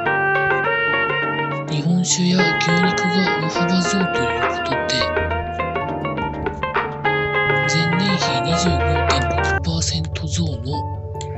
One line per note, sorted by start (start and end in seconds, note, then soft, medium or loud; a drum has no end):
0.00 2.35 C#3 medium
0.00 1.20 A#3 medium
0.00 1.20 F4 medium
0.05 0.38 G1 loud
0.05 0.22 G3 loud
0.05 2.37 G3 medium
0.05 0.22 A#3 medium
0.05 0.22 C#4 medium
0.05 0.22 F4 loud
0.05 0.66 G4 loud
0.05 0.15 A#4 medium
0.05 kick loud
0.05 shaker medium
0.35 0.44 C#5 medium
0.35 open hi-hat medium
0.35 shaker medium
0.50 0.81 F1 loud
0.50 0.64 G3 medium
0.50 0.65 A#3 medium
0.50 0.65 C#4 medium
0.50 0.65 F4 medium
0.50 0.59 C5 medium
0.50 cross-stick loud
0.50 shaker medium
0.64 0.73 A#4 medium
0.64 1.52 A#4 loud
0.64 kick loud
0.64 shaker medium
0.92 1.14 G1 loud
0.92 1.09 G3 medium
0.92 1.09 A#3 medium
0.92 1.10 C#4 medium
0.92 1.10 F4 medium
0.92 1.02 C#5 medium
0.92 kick loud
0.92 shaker medium
1.09 1.17 C5 medium
1.09 cross-stick medium
1.09 shaker medium
1.22 1.54 D#2 loud
1.22 1.63 G3 loud
1.22 1.63 A#3 medium
1.22 1.64 C#4 medium
1.22 3.53 D#4 medium
1.22 1.64 D#4 loud
1.22 shaker medium
1.39 1.46 A#4 medium
1.51 1.61 C#5 medium
1.51 kick medium
1.51 shaker soft
1.67 1.80 G3 medium
1.67 1.80 A#3 medium
1.67 1.81 C#4 medium
1.67 1.81 D#4 medium
1.67 shaker medium
2.38 2.71 F2 loud
2.38 2.55 F3 medium
2.38 4.69 F3 medium
2.38 2.55 G#3 medium
2.38 2.62 G#3 loud
2.38 2.55 C4 medium
2.38 2.55 D#4 loud
2.38 2.62 G#4 loud
2.38 2.48 G#4 medium
2.38 2.66 G#4 loud
2.38 kick loud
2.38 low conga medium
2.38 shaker medium
2.55 high conga medium
2.68 3.22 G#4 loud
2.68 2.77 C5 medium
2.68 high conga medium
2.68 shaker medium
2.83 3.14 D#2 medium
2.83 2.97 F3 medium
2.83 2.98 G#3 medium
2.83 3.07 C4 medium
2.83 2.98 C4 medium
2.83 2.98 D#4 medium
2.83 2.92 G#4 medium
2.83 3.07 C5 medium
2.83 cross-stick loud
2.83 shaker medium
2.97 3.06 G#4 medium
2.97 shaker medium
3.14 high conga medium
3.26 3.47 C2 medium
3.26 3.42 F3 medium
3.26 3.49 G#3 medium
3.26 3.43 G#3 medium
3.26 3.43 C4 medium
3.26 3.43 D#4 medium
3.26 3.49 G#4 medium
3.26 3.40 G#4 loud
3.26 3.35 A#4 medium
3.26 kick loud
3.26 low conga medium
3.26 shaker medium
3.41 3.50 C5 medium
3.41 high conga medium
3.41 shaker medium
3.55 3.87 A#1 loud
3.55 3.96 F3 loud
3.55 3.68 F3 medium
3.55 3.96 A#3 medium
3.55 3.97 C#4 medium
3.55 3.68 F4 loud
3.55 3.82 F4 loud
3.55 3.97 F4 loud
3.55 5.86 F4 medium
3.55 3.72 A#4 medium
3.55 shaker medium
3.84 3.97 G#3 medium
3.84 4.73 F4 loud
3.84 3.97 G#4 loud
3.84 kick medium
3.84 high conga medium
3.84 shaker medium
4.00 4.14 F3 medium
4.00 4.14 A#3 medium
4.00 4.14 C#4 medium
4.00 4.14 F4 medium
4.00 cross-stick loud
4.00 shaker medium
4.13 4.34 C#2 medium
4.13 4.56 A#3 medium
4.13 4.56 A#4 loud
4.13 shaker medium
4.30 4.37 A#4 medium
4.42 4.63 A#1 medium
4.42 4.52 C5 medium
4.42 cross-stick loud
4.42 clap loud
4.42 high conga medium
4.42 low conga medium
4.42 shaker medium
4.58 shaker medium
4.71 5.04 G1 loud
4.71 7.03 C#3 medium
4.71 4.88 G3 medium
4.71 4.88 A#3 medium
4.71 4.88 C#4 medium
4.71 5.30 D#4 loud
4.71 4.88 F4 loud
4.71 4.81 A#4 medium
4.71 kick loud
4.71 low conga medium
4.71 shaker medium
4.88 high conga medium
5.01 5.10 C#5 medium
5.01 high conga medium
5.01 shaker medium
5.16 5.47 F1 loud
5.16 5.30 G3 medium
5.16 5.31 A#3 medium
5.16 5.31 C#4 medium
5.16 5.31 F4 medium
5.16 5.25 A#4 medium
5.16 cross-stick loud
5.16 shaker medium
5.30 6.13 F4 medium
5.30 5.39 A#4 medium
5.30 shaker medium
5.47 high conga medium
5.59 5.80 G1 loud
5.59 5.75 G3 medium
5.59 5.76 A#3 medium
5.59 5.76 C#4 medium
5.59 5.76 F4 medium
5.59 5.69 C5 medium
5.59 kick loud
5.59 low conga medium
5.59 shaker medium
5.75 5.83 C#5 medium
5.75 cross-stick loud
5.75 high conga medium
5.75 shaker medium
5.88 6.20 D#2 loud
5.88 6.29 G3 loud
5.88 6.30 A#3 medium
5.88 6.30 C#4 medium
5.88 8.19 D#4 medium
5.88 6.30 D#4 loud
5.88 shaker medium
6.05 6.12 C#5 medium
6.17 6.27 A#4 medium
6.17 kick medium
6.17 high conga medium
6.17 shaker soft
6.33 6.47 G3 medium
6.33 6.47 A#3 medium
6.33 6.47 C#4 medium
6.33 6.47 D#4 medium
6.33 shaker medium
6.46 6.67 G2 loud
6.46 cross-stick loud
6.46 shaker medium
6.63 6.70 C5 medium
6.75 7.05 D#2 loud
6.75 6.85 A#4 medium
6.75 cross-stick loud
6.75 clap loud
6.75 high conga medium
6.75 low conga medium
6.75 shaker soft
6.92 shaker medium
7.04 7.37 F2 loud
7.04 7.21 F3 loud
7.04 9.35 F3 medium
7.04 7.21 G#3 medium
7.04 7.28 G#3 loud
7.04 7.21 C4 medium
7.04 7.21 D#4 loud
7.04 7.28 G#4 loud
7.04 7.14 G#4 medium
7.04 7.32 G#4 loud
7.04 kick loud
7.04 low conga medium
7.04 shaker medium
7.21 high conga medium
7.34 8.12 G#4 loud
7.34 7.43 C5 medium
7.34 high conga medium
7.34 shaker medium
7.50 7.80 D#2 medium
7.50 7.64 F3 medium
7.50 7.64 G#3 medium
7.50 7.73 C4 medium
7.50 7.64 C4 medium
7.50 7.64 D#4 medium
7.50 7.58 G#4 medium
7.50 7.73 C5 medium
7.50 cross-stick loud
7.50 shaker medium
7.63 7.72 G#4 medium
7.63 shaker medium
7.80 high conga medium
7.92 8.13 C2 loud
7.92 8.08 F3 medium
7.92 8.15 G#3 medium
7.92 8.09 G#3 medium
7.92 8.09 C4 medium
7.92 8.09 D#4 medium
7.92 8.15 G#4 medium
7.92 8.02 A#4 medium
7.92 kick medium
7.92 low conga medium
7.92 shaker medium
8.07 8.16 C5 medium
8.07 high conga medium
8.07 shaker medium
8.16 8.24 G#4 medium
8.21 8.53 A#1 loud
8.21 9.58 C#3 medium
8.21 8.62 F3 loud
8.21 8.34 F3 medium
8.21 8.62 A#3 medium
8.21 9.58 A#3 medium
8.21 8.62 C#4 loud
8.21 8.34 F4 loud
8.21 8.63 F4 loud
8.21 9.58 F4 medium
8.21 8.51 F4 loud
8.21 8.38 A#4 medium
8.21 shaker medium
8.50 8.63 G#3 medium
8.50 9.41 F4 loud
8.50 8.63 G#4 medium
8.50 kick medium
8.50 high conga medium
8.50 shaker soft
8.66 8.80 F3 medium
8.66 8.80 A#3 medium
8.66 8.80 C#4 medium
8.66 8.80 F4 medium
8.66 cross-stick medium
8.66 shaker medium
8.79 9.00 C#2 medium
8.79 9.22 A#3 medium
8.79 9.22 A#4 loud
8.79 shaker medium
8.96 9.03 A#4 medium
9.09 9.29 A#1 medium
9.09 9.18 C5 medium
9.09 cross-stick loud
9.09 clap loud
9.09 high conga medium
9.09 low conga medium
9.09 shaker soft
9.25 shaker medium
9.38 9.58 G1 loud
9.38 9.54 G3 loud
9.38 9.54 A#3 medium
9.38 9.54 C#4 medium
9.38 9.54 F4 loud
9.38 9.58 G4 loud
9.38 9.47 A#4 medium
9.38 kick loud
9.38 low conga medium
9.38 shaker medium
9.54 high conga medium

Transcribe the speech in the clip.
日本酒や牛肉が大幅増ということで、前年比25.6%増の